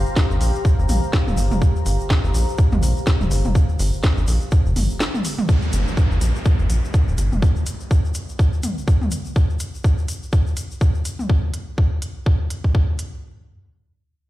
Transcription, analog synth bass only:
0.31 G1
0.41 A#1
0.79 G1
0.89 A#1
1.27 D1
1.37 G1
1.51 F1
1.86 G1
2.24 G1
2.34 A#1
2.72 G1
2.83 A#1
3.21 D1
3.31 G1
3.45 F1
3.80 G1
4.17 G1
4.28 A#1
4.66 F1
4.76 G1
5.73 G1
6.11 G1
6.21 A#1
6.59 G1
6.70 A#1
7.08 D1
7.18 G1
7.32 F1

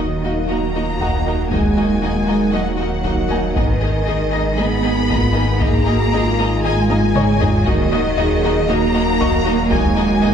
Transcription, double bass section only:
0.00 D#2
0.50 D#2
1.01 D#2
1.52 D#2
2.02 D#2
2.54 D#2
3.05 D#2
3.56 G#1
4.08 G#1
4.59 G#1
5.10 G#1
5.62 G#1
6.13 G#1
6.65 G#1
7.16 G#1
7.67 D#2
8.19 D#2
8.70 D#2
9.20 D#2
9.72 D#2
10.23 D#2

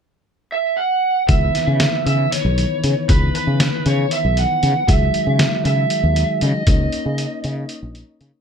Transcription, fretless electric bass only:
1.29 C#2
1.67 C#3
2.06 C#3
2.45 B1
2.84 C#3
3.09 C#2
3.47 C#3
3.86 C#3
4.25 B1
4.63 C#3
4.88 C#2
5.27 C#3
5.65 C#3
6.03 D#2
6.42 C#3
6.67 C#2
7.06 C#3
7.44 C#3
7.83 A#1
8.21 C#3

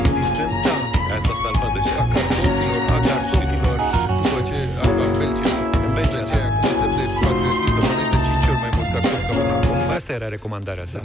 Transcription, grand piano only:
Already playing: A#3 C#4 F4 G#4 C#5
2.42 A#3 C#4
2.47 F#4 C#5
4.82 A#3 E4 F#4
4.86 G#4 C#5
6.63 A#3 E4 F#4 G#4 C#5
7.21 A3 D#4 F4
7.26 F#4 C5
9.32 F3 A#3 C#4
9.36 G#4 C#5

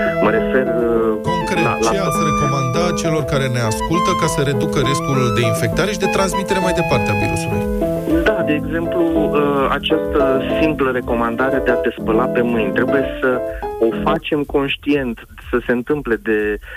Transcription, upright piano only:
0.06 E3 E4 E5
0.36 G#3 G#4 B4
0.66 E3 E4 E5
0.81 E3 E4 E5
0.96 A3 A4 C5
1.25 A3 A4 C5
1.55 A3 A4 C5
1.84 E3 E4 E5
2.14 G#3 G#4 B4
2.44 E3 E4 E5
2.74 G#3 G#4 B4
3.04 E3 E4 E5
3.19 E3 E4 E5
3.34 A3 A4 C5
3.64 A3 A4 C5
3.93 A3 A4 C5
4.23 E3 E4 E5
4.53 G#3 G#4 B4
4.83 E3 E4 E5
5.13 G#3 G#4 B4
5.42 E3 E4 E5
5.57 E3 E4 E5
5.72 A3 A4 C5
6.02 A3 A4 C5
6.32 A3 A4 C5
6.61 E3 E4 E5
6.91 G#3 G#4 B4
7.22 E3 E4 E5
7.51 G#3 G#4 B4
7.81 E3 E4 E5
7.96 E4 A4 C5 E5
8.11 D4 D5
8.21 D#5
8.26 E4 A4 C5 E5
8.40 A2 E3 C4
8.85 E4 A4 C5 E5
9.00 D4 D5
9.15 E3 G#3 D4 E4 G#4 B4 E5
9.90 D4 G#4 B4 D5
10.20 E4 G#4 B4 E5
10.34 A2 E3 C4 D4 D5
10.45 D#5
10.50 E4 A4 C5 E5
11.09 D4 D5
11.39 E4 A4 C5 E5
11.53 D4 G#4 B4 D5
11.68 E4 G#4 B4 E5
11.98 E3 G#3 D4
12.13 E4 G#4 B4 E5
12.58 C4 E4 A4 C5
12.73 A2 E3 C4
12.88 E4 A4 C5 E5
13.02 D4 D5
13.28 D#5
13.33 E4 A4 C5 E5
13.62 G#4 G#5
13.91 E3 G#3 D4
14.07 E4 G#4 B4 E5

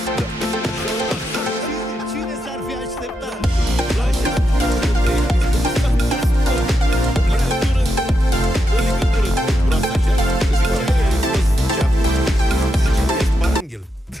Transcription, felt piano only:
Already playing: F3 A3 C4 A4
0.40 F3 A3 C4 A4
0.64 F3 A3 C4 A4
1.33 F3 A3 C4 A4

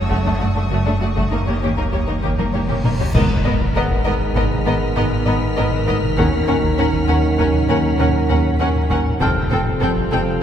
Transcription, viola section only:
0.11 A3
0.26 A3
0.42 A3
0.57 A3
0.73 A3
0.87 A3
1.03 A3
1.18 A3
1.33 A#3
1.49 A#3
1.64 A#3
1.79 A#3
1.94 A#3
2.10 A#3
2.25 A#3
2.39 A#3
2.55 A#3
2.70 A#3
2.85 A#3
3.00 A#3
3.15 B3
3.45 B3
3.76 B3
4.06 B3
4.35 B3
4.66 B3
4.96 B3
5.27 B3
5.57 B3
5.86 B3
6.17 C#4
6.47 C#4
6.78 C#4
7.07 C#4
7.38 C#4
7.69 C#4
7.99 C#4
8.30 C#4
8.60 C#4
8.90 C#4
9.21 C4
9.51 C4
9.82 C4
10.12 C4

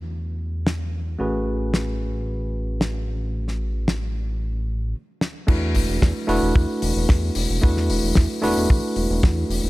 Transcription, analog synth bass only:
Already playing: E2
1.20 A1
5.48 E2
5.76 E1
5.89 E1
6.02 E2
6.29 E1
6.43 E1
6.55 E2
6.83 E1
6.97 E1
7.10 E2
7.36 E1
7.50 E1
7.63 E2
7.89 E1
8.03 E1
8.17 E2
8.43 E1
8.57 E1
8.70 E2
8.97 E1
9.11 E1
9.23 E2
9.50 E1
9.64 E1

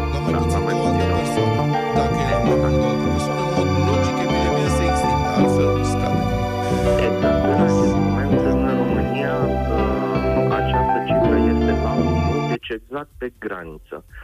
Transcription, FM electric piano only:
Already playing: D4 F4 A4 A#4
1.74 G5
1.96 F5
2.32 D5
2.44 A3 D4
2.49 F#4 C5
4.88 F#5
5.04 A5
5.25 F#5
5.37 G3 D4
5.41 F#4 B4
6.87 D5
7.23 E5
7.45 F#5
7.58 G3 D4 F4 B4
8.30 G3 C4
8.35 E4 B4
10.52 G5
10.74 A5
10.89 G5
11.10 E5
11.22 A#3 F4
11.27 D4 A4

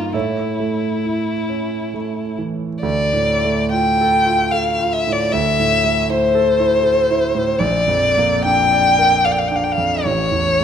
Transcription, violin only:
Already playing: F4
0.13 E4
2.82 D5
3.72 G5
4.52 F5
4.93 E5
5.12 D5
5.32 E5
6.09 C5
7.59 D5
8.45 G5
9.24 F5
9.32 G5
9.39 F5
9.48 G5
9.56 F5
9.64 G5
9.72 F5
10.04 C#5

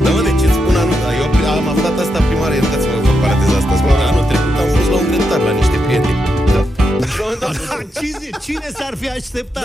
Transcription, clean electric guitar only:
0.03 E3 G3 D4 G4
0.26 G3 D4 G4
0.47 D3 A3 D4 F#4
0.89 D3 A3 D4 F#4
1.11 A3 D4 F#4
1.33 G3 B3 D4 A4
1.55 B3 D4 A4
1.76 G3 B3 D4 A4
1.97 B3 D4 A4
2.19 G3 B3 D4 A4
2.62 G3 B3 D4 A4
2.83 B3 D4 A4
3.04 C3 G3 C4 D4 E4
3.25 C4 D4 E4
3.47 G3 C4 D4 E4
3.68 C4 D4 E4
3.88 D3 D4 F#4 A4
4.32 D3 D4 F#4 A4
4.52 D4 F#4 A4
4.74 G3 B3 D4 A4
4.97 B3 D4 A4
5.18 G3 B3 D4 A4
5.39 B3 D4 A4
5.60 D3 D4 F#4 A4
6.03 D3 D4 F#4 A4
6.24 D4 F#4 A4
6.47 G3 B3 D4 A4
6.79 G3 B3 D4 A4

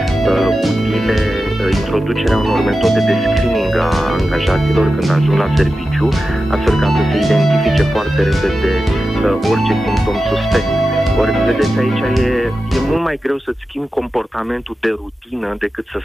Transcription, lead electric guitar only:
0.00 F#5
0.10 E5
0.25 C#5
0.38 E5
0.52 C#5
0.65 A4
2.29 B5
2.46 A5
2.58 F#5
2.73 E5
3.55 C#5
3.82 B4
4.10 A4
4.50 A4
6.70 B5
6.85 A5
6.98 F#5
7.13 E5
7.70 D5
7.95 C5
8.22 B4
8.49 A4
8.90 A4
9.45 A5
9.72 F#5
9.88 A5
10.00 F#5
10.15 E5
10.26 C#5
10.41 E5
10.53 E5

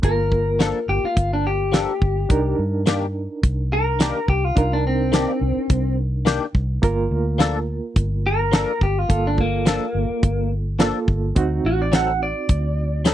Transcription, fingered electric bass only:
0.03 G1
0.88 G1
1.04 muted fingered electric bass stroke
1.17 G1
2.02 G1
2.30 C2
2.59 G2
3.43 C2
4.28 C2
4.57 C2
5.41 C2
5.70 C2
6.55 C2
6.83 G1
7.11 D2
7.96 G1
8.81 G1
9.10 G1
9.95 G1
10.23 G1
11.08 G1
11.36 D2
11.64 A1
12.49 D2

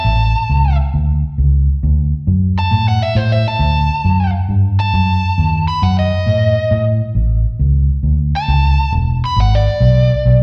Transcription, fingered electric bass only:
0.05 A1
0.49 C#2
0.94 D2
1.38 C#2
1.83 D2
2.27 F#2
2.71 A2
3.15 A2
3.59 D2
4.05 F#2
4.49 G2
4.94 F#2
5.38 D#2
5.82 F#2
6.26 A2
6.71 A2
7.15 A1
7.59 C#2
8.03 D2
8.48 C#2
8.92 E1
9.36 G#1
9.80 B1
10.25 B1

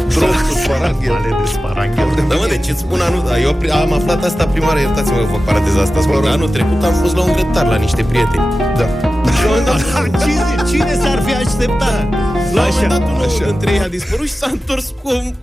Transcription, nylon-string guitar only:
Already playing: F4
0.21 D#4
0.55 F4
0.66 G4
1.10 A#4
1.32 G#4
1.54 G4
1.76 F4
1.98 D#4
2.31 F4
2.42 C#4
3.08 G4
3.30 F4
3.74 F4
4.08 G4
4.18 G#4
4.62 A#4
4.85 G#4
5.07 G4
5.29 F4
5.51 D#4
5.85 F4
5.95 D#4
6.61 G4
6.83 F4
7.27 D#4
7.61 F4
7.71 G4
8.15 A#4
8.38 G#4
8.60 G4
8.82 F4
9.04 D#4
9.38 F4
9.48 C#4
10.14 G4
10.36 F4
10.80 F4
11.14 G4
11.24 G#4
11.68 A#4
11.91 G#4
12.12 G4
12.35 F4
12.57 D#4
12.90 F4
13.01 D#4
13.67 G4

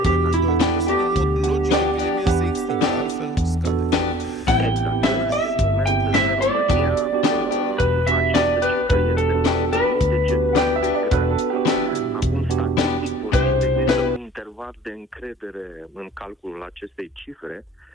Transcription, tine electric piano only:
0.05 B3 D4 F#4 G4
0.48 B3 D4 A4 F#5
1.43 B3 D4 G4 F#5
2.25 B3 D4 G4 F#5
2.69 B3 D4 A4 F#5
3.65 B3 D4 F#4 A4
4.48 B3 C4 E4 G4
4.91 B3 C4 E4 G4
5.86 B3 C4 E4 G4
6.69 B3 D4 F#4 G4
7.12 B3 D4 F#4 G4
8.07 B3 D4 F#4 G4
8.91 B3 D4 F#4 G4
9.34 B3 D4 F#4 A4
10.29 B3 D4 F#4 G4
11.11 B3 D4 F#4 A4
11.54 B3 D4 F#4 G4
12.49 B3 D4 F#4 G4
13.33 B2 D4 E4 G4
13.75 B3 D4 E4 G4

